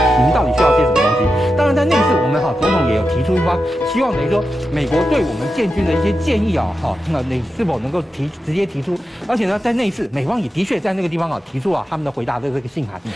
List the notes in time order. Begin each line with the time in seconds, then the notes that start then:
Already playing: B1 D#4 F#4 A4 B4 D#5 F#5
0.30 D#4 F#4 B4
0.56 F#4 A4 B4 E5
0.95 D#4 F#4 B4 D#5
1.24 F#2 D#4 F#4 A4 B4
1.91 D#4 F#4 A4 B4 D#5
2.35 D#4 F#4 B4
2.42 C#5
2.61 E2 E4 G#4 B4 E5
2.65 B4
3.05 E4 B4
3.35 E4 G#4 B4
3.81 E4 B4
4.12 B1 E4 G#4 B4
4.91 D#4 E4 G#4 B4
5.41 D#4 E4 B4
5.70 G#4
5.78 E2 D#4
5.86 E4
5.92 B4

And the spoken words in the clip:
你们到底需要些什么东西？当然在那一次我们哈总统也有提出一方希望，等于说美国对我们建军的一些建议啊哈，那你是否能够提直接提出？而且呢，在那一次美方也的确在那个地方啊提出了他们的回答的这个信函。